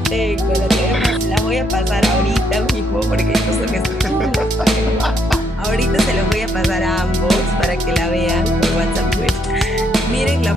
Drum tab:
HH |x-xxx-xxx-xxx-xx|x-xxx-xxx-xxx-xx|x-xxx-xxx-xxx-xx|x-xxx-xxx-xxx-xx|
SD |----o-------o---|----o-------o---|----o-------o---|----o-------o---|
BD |o-----o-o-----o-|o------oo-o-----|o-----o-o-----o-|o------oo-o-----|